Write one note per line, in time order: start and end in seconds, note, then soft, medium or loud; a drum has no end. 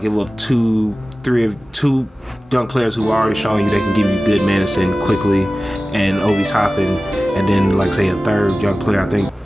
0.00 0.89 C4 soft
0.23 0.57 A2 soft
0.57 0.92 B2 soft
0.92 1.60 C3 medium
1.62 muted steel-string acoustic guitar stroke soft
1.96 2.96 C4 soft
2.29 2.64 B2 soft
2.64 2.99 C3 soft
2.99 5.04 D2 medium
2.99 5.04 A2 medium
2.99 3.67 D3 medium
2.99 5.04 F3 medium
2.99 3.34 F3 medium
2.99 3.34 A3 medium
2.99 4.01 D4 medium
2.99 4.70 F4 medium
2.99 3.53 A4 medium
2.99 tambourine medium
3.17 3.50 A3 medium
3.35 3.67 F3 soft
3.35 5.03 A3 medium
3.51 4.19 A3 medium
3.51 4.04 C5 medium
3.68 4.35 D3 medium
3.68 4.02 F3 medium
3.68 tambourine medium
3.86 4.87 D4 medium
4.02 4.36 F3 medium
4.02 5.05 D4 medium
4.02 4.39 D5 medium
4.20 4.53 A3 soft
4.36 5.72 D3 medium
4.36 4.70 F3 medium
4.36 4.57 C5 medium
4.36 tambourine medium
4.54 5.06 A3 soft
4.54 4.76 D5 medium
4.54 tambourine soft
4.71 5.13 F3 soft
4.71 5.02 F4 medium
4.71 5.76 B4 medium
4.88 5.13 D4 medium
5.04 7.07 G2 medium
5.04 7.10 G2 medium
5.04 7.10 D3 medium
5.04 5.39 B3 medium
5.04 7.10 B3 medium
5.04 6.08 D4 medium
5.04 tambourine medium
5.24 5.57 D4 soft
5.41 5.73 B3 soft
5.41 7.08 B3 soft
5.58 6.25 D4 medium
5.74 6.41 D3 medium
5.74 6.08 B3 soft
5.74 tambourine medium
5.93 6.94 G4 medium
6.09 6.43 B3 medium
6.09 7.08 D4 medium
6.09 6.30 D5 medium
6.27 6.60 D4 medium
6.27 6.47 E5 medium
6.42 7.78 D3 medium
6.42 6.77 B3 medium
6.42 7.14 D5 medium
6.42 tambourine medium
6.61 7.19 D4 soft
6.61 tambourine soft
6.78 7.19 B3 medium
6.78 6.95 E4 medium
6.95 7.12 G4 medium
6.95 7.20 G4 medium
7.11 9.18 D2 medium
7.11 9.16 D2 medium
7.11 9.29 C3 medium
7.11 8.14 F3 medium
7.11 9.18 C4 medium
7.11 9.16 F4 medium
7.11 7.30 C5 medium
7.11 tambourine medium
7.29 7.62 D4 medium
7.29 7.66 B4 medium
7.47 9.15 A3 medium
7.47 7.80 C4 medium
7.64 8.31 D4 medium
7.64 7.83 A4 medium
7.79 9.17 D3 medium
7.79 8.49 C4 medium
7.79 7.99 G4 medium
7.79 tambourine medium
7.98 8.67 F4 medium
7.98 9.00 A4 medium
8.16 9.19 F3 medium
8.32 8.66 D4 soft
8.49 8.84 A2 medium
8.49 8.83 C4 medium
8.49 tambourine medium
8.67 9.25 D4 soft
8.67 tambourine soft
8.84 9.25 C4 soft
9.02 9.26 A4 medium
9.18 9.29 C3 medium
9.18 9.29 E3 medium
9.18 9.29 G3 medium
9.18 9.29 C4 medium
9.18 9.29 E4 medium
9.18 tambourine medium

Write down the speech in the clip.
give up two three of two young players who've already shown you they can give you good medicine quickly, and Obi Toppin, and then like say a third young player. I think